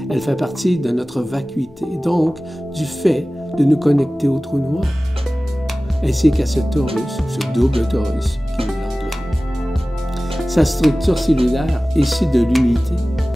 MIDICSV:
0, 0, Header, 1, 6, 480
1, 0, Start_track
1, 0, Key_signature, 0, "major"
1, 0, Tempo, 428571
1, 1569, Time_signature, 4, 2, 24, 8
1, 14945, End_track
2, 0, Start_track
2, 0, Title_t, "Clean electric guitar"
2, 0, Program_c, 0, 27
2, 120, Note_on_c, 0, 69, 91
2, 576, Note_off_c, 0, 69, 0
2, 2051, Note_on_c, 0, 67, 79
2, 2501, Note_off_c, 0, 67, 0
2, 3960, Note_on_c, 0, 65, 84
2, 4416, Note_off_c, 0, 65, 0
2, 4452, Note_on_c, 0, 64, 89
2, 4902, Note_off_c, 0, 64, 0
2, 5893, Note_on_c, 0, 71, 82
2, 6343, Note_off_c, 0, 71, 0
2, 7800, Note_on_c, 0, 69, 97
2, 8256, Note_off_c, 0, 69, 0
2, 9731, Note_on_c, 0, 67, 86
2, 10181, Note_off_c, 0, 67, 0
2, 11640, Note_on_c, 0, 65, 89
2, 12096, Note_off_c, 0, 65, 0
2, 12132, Note_on_c, 0, 64, 92
2, 12582, Note_off_c, 0, 64, 0
2, 13575, Note_on_c, 0, 71, 81
2, 14024, Note_off_c, 0, 71, 0
2, 14945, End_track
3, 0, Start_track
3, 0, Title_t, "Synth pluck"
3, 0, Program_c, 1, 84
3, 13087, Note_on_c, 1, 76, 96
3, 13573, Note_on_c, 1, 64, 82
3, 14274, Note_off_c, 1, 64, 0
3, 14287, Note_on_c, 1, 64, 73
3, 14528, Note_off_c, 1, 76, 0
3, 14766, Note_on_c, 1, 69, 84
3, 14945, Note_off_c, 1, 64, 0
3, 14945, Note_off_c, 1, 69, 0
3, 14945, End_track
4, 0, Start_track
4, 0, Title_t, "Analog synth pad"
4, 0, Program_c, 2, 89
4, 0, Note_on_c, 2, 48, 83
4, 0, Note_on_c, 2, 55, 75
4, 0, Note_on_c, 2, 64, 75
4, 0, Note_on_c, 2, 69, 92
4, 1531, Note_off_c, 2, 48, 0
4, 1531, Note_off_c, 2, 55, 0
4, 1531, Note_off_c, 2, 64, 0
4, 1569, Note_on_c, 2, 41, 80
4, 1569, Note_on_c, 2, 53, 73
4, 1570, Note_on_c, 2, 76, 75
4, 5365, Note_off_c, 2, 69, 0
4, 5371, Note_off_c, 2, 41, 0
4, 5371, Note_off_c, 2, 53, 0
4, 5371, Note_off_c, 2, 76, 0
4, 5409, Note_on_c, 2, 48, 84
4, 5409, Note_on_c, 2, 55, 80
4, 5409, Note_on_c, 2, 57, 79
4, 5409, Note_on_c, 2, 76, 92
4, 9211, Note_off_c, 2, 48, 0
4, 9211, Note_off_c, 2, 55, 0
4, 9211, Note_off_c, 2, 57, 0
4, 9249, Note_on_c, 2, 53, 84
4, 9249, Note_on_c, 2, 69, 93
4, 9250, Note_on_c, 2, 60, 82
4, 13051, Note_off_c, 2, 53, 0
4, 13051, Note_off_c, 2, 60, 0
4, 13051, Note_off_c, 2, 69, 0
4, 13089, Note_on_c, 2, 48, 86
4, 13089, Note_on_c, 2, 55, 78
4, 13089, Note_on_c, 2, 57, 78
4, 14945, Note_off_c, 2, 48, 0
4, 14945, Note_off_c, 2, 55, 0
4, 14945, Note_off_c, 2, 57, 0
4, 14945, Note_off_c, 2, 76, 0
4, 14945, End_track
5, 0, Start_track
5, 0, Title_t, "808-style bass"
5, 0, Program_c, 3, 38
5, 5410, Note_on_c, 3, 36, 119
5, 6565, Note_off_c, 3, 36, 0
5, 6609, Note_on_c, 3, 36, 104
5, 7070, Note_off_c, 3, 36, 0
5, 7089, Note_on_c, 3, 36, 101
5, 7666, Note_off_c, 3, 36, 0
5, 8053, Note_on_c, 3, 48, 104
5, 8512, Note_off_c, 3, 48, 0
5, 8528, Note_on_c, 3, 36, 109
5, 9220, Note_off_c, 3, 36, 0
5, 9249, Note_on_c, 3, 29, 118
5, 10405, Note_off_c, 3, 29, 0
5, 10448, Note_on_c, 3, 29, 102
5, 10910, Note_off_c, 3, 29, 0
5, 10929, Note_on_c, 3, 29, 104
5, 11851, Note_off_c, 3, 29, 0
5, 11893, Note_on_c, 3, 29, 107
5, 12352, Note_off_c, 3, 29, 0
5, 12368, Note_on_c, 3, 29, 104
5, 13060, Note_off_c, 3, 29, 0
5, 13089, Note_on_c, 3, 36, 118
5, 14245, Note_off_c, 3, 36, 0
5, 14289, Note_on_c, 3, 36, 111
5, 14750, Note_off_c, 3, 36, 0
5, 14769, Note_on_c, 3, 36, 103
5, 14945, Note_off_c, 3, 36, 0
5, 14945, End_track
6, 0, Start_track
6, 0, Title_t, "Drums"
6, 619, Note_on_c, 9, 26, 110
6, 731, Note_off_c, 9, 26, 0
6, 2540, Note_on_c, 9, 26, 111
6, 2652, Note_off_c, 9, 26, 0
6, 4459, Note_on_c, 9, 26, 112
6, 4571, Note_off_c, 9, 26, 0
6, 5409, Note_on_c, 9, 36, 109
6, 5409, Note_on_c, 9, 49, 102
6, 5521, Note_off_c, 9, 36, 0
6, 5521, Note_off_c, 9, 49, 0
6, 5650, Note_on_c, 9, 42, 66
6, 5762, Note_off_c, 9, 42, 0
6, 5779, Note_on_c, 9, 37, 100
6, 5887, Note_on_c, 9, 42, 88
6, 5891, Note_off_c, 9, 37, 0
6, 5999, Note_off_c, 9, 42, 0
6, 6127, Note_on_c, 9, 42, 76
6, 6239, Note_off_c, 9, 42, 0
6, 6368, Note_on_c, 9, 42, 84
6, 6380, Note_on_c, 9, 26, 122
6, 6480, Note_off_c, 9, 42, 0
6, 6492, Note_off_c, 9, 26, 0
6, 6609, Note_on_c, 9, 36, 100
6, 6611, Note_on_c, 9, 42, 77
6, 6721, Note_off_c, 9, 36, 0
6, 6723, Note_off_c, 9, 42, 0
6, 6849, Note_on_c, 9, 42, 61
6, 6961, Note_off_c, 9, 42, 0
6, 7089, Note_on_c, 9, 36, 101
6, 7089, Note_on_c, 9, 42, 81
6, 7201, Note_off_c, 9, 36, 0
6, 7201, Note_off_c, 9, 42, 0
6, 7330, Note_on_c, 9, 42, 76
6, 7442, Note_off_c, 9, 42, 0
6, 7570, Note_on_c, 9, 42, 73
6, 7682, Note_off_c, 9, 42, 0
6, 7700, Note_on_c, 9, 37, 99
6, 7809, Note_on_c, 9, 42, 91
6, 7812, Note_off_c, 9, 37, 0
6, 7921, Note_off_c, 9, 42, 0
6, 8047, Note_on_c, 9, 42, 71
6, 8053, Note_on_c, 9, 36, 91
6, 8159, Note_off_c, 9, 42, 0
6, 8165, Note_off_c, 9, 36, 0
6, 8288, Note_on_c, 9, 42, 80
6, 8300, Note_on_c, 9, 26, 121
6, 8400, Note_off_c, 9, 42, 0
6, 8412, Note_off_c, 9, 26, 0
6, 8529, Note_on_c, 9, 36, 98
6, 8531, Note_on_c, 9, 42, 76
6, 8641, Note_off_c, 9, 36, 0
6, 8643, Note_off_c, 9, 42, 0
6, 8659, Note_on_c, 9, 37, 105
6, 8769, Note_on_c, 9, 42, 61
6, 8771, Note_off_c, 9, 37, 0
6, 8881, Note_off_c, 9, 42, 0
6, 9009, Note_on_c, 9, 42, 79
6, 9121, Note_off_c, 9, 42, 0
6, 9249, Note_on_c, 9, 36, 109
6, 9249, Note_on_c, 9, 42, 79
6, 9361, Note_off_c, 9, 36, 0
6, 9361, Note_off_c, 9, 42, 0
6, 9490, Note_on_c, 9, 42, 70
6, 9602, Note_off_c, 9, 42, 0
6, 9619, Note_on_c, 9, 37, 106
6, 9728, Note_on_c, 9, 42, 93
6, 9731, Note_off_c, 9, 37, 0
6, 9840, Note_off_c, 9, 42, 0
6, 9967, Note_on_c, 9, 42, 77
6, 10079, Note_off_c, 9, 42, 0
6, 10207, Note_on_c, 9, 42, 85
6, 10219, Note_on_c, 9, 26, 116
6, 10319, Note_off_c, 9, 42, 0
6, 10331, Note_off_c, 9, 26, 0
6, 10448, Note_on_c, 9, 36, 99
6, 10450, Note_on_c, 9, 42, 81
6, 10560, Note_off_c, 9, 36, 0
6, 10562, Note_off_c, 9, 42, 0
6, 10689, Note_on_c, 9, 42, 64
6, 10801, Note_off_c, 9, 42, 0
6, 10929, Note_on_c, 9, 36, 108
6, 10929, Note_on_c, 9, 42, 82
6, 11041, Note_off_c, 9, 36, 0
6, 11041, Note_off_c, 9, 42, 0
6, 11170, Note_on_c, 9, 42, 78
6, 11282, Note_off_c, 9, 42, 0
6, 11409, Note_on_c, 9, 42, 71
6, 11521, Note_off_c, 9, 42, 0
6, 11538, Note_on_c, 9, 37, 99
6, 11647, Note_on_c, 9, 42, 95
6, 11650, Note_off_c, 9, 37, 0
6, 11759, Note_off_c, 9, 42, 0
6, 11889, Note_on_c, 9, 42, 47
6, 11892, Note_on_c, 9, 36, 93
6, 12001, Note_off_c, 9, 42, 0
6, 12004, Note_off_c, 9, 36, 0
6, 12008, Note_on_c, 9, 42, 75
6, 12120, Note_off_c, 9, 42, 0
6, 12127, Note_on_c, 9, 42, 84
6, 12139, Note_on_c, 9, 26, 116
6, 12239, Note_off_c, 9, 42, 0
6, 12251, Note_off_c, 9, 26, 0
6, 12368, Note_on_c, 9, 36, 95
6, 12370, Note_on_c, 9, 42, 80
6, 12480, Note_off_c, 9, 36, 0
6, 12482, Note_off_c, 9, 42, 0
6, 12498, Note_on_c, 9, 37, 104
6, 12608, Note_on_c, 9, 42, 61
6, 12610, Note_off_c, 9, 37, 0
6, 12720, Note_off_c, 9, 42, 0
6, 12740, Note_on_c, 9, 37, 100
6, 12848, Note_on_c, 9, 42, 82
6, 12852, Note_off_c, 9, 37, 0
6, 12960, Note_off_c, 9, 42, 0
6, 13089, Note_on_c, 9, 36, 107
6, 13089, Note_on_c, 9, 42, 76
6, 13201, Note_off_c, 9, 36, 0
6, 13201, Note_off_c, 9, 42, 0
6, 13330, Note_on_c, 9, 42, 69
6, 13442, Note_off_c, 9, 42, 0
6, 13459, Note_on_c, 9, 37, 101
6, 13567, Note_on_c, 9, 42, 92
6, 13571, Note_off_c, 9, 37, 0
6, 13679, Note_off_c, 9, 42, 0
6, 13807, Note_on_c, 9, 42, 73
6, 13919, Note_off_c, 9, 42, 0
6, 14048, Note_on_c, 9, 42, 82
6, 14060, Note_on_c, 9, 26, 117
6, 14160, Note_off_c, 9, 42, 0
6, 14172, Note_off_c, 9, 26, 0
6, 14289, Note_on_c, 9, 36, 93
6, 14290, Note_on_c, 9, 42, 77
6, 14401, Note_off_c, 9, 36, 0
6, 14402, Note_off_c, 9, 42, 0
6, 14529, Note_on_c, 9, 42, 62
6, 14641, Note_off_c, 9, 42, 0
6, 14769, Note_on_c, 9, 36, 106
6, 14769, Note_on_c, 9, 42, 80
6, 14881, Note_off_c, 9, 36, 0
6, 14881, Note_off_c, 9, 42, 0
6, 14945, End_track
0, 0, End_of_file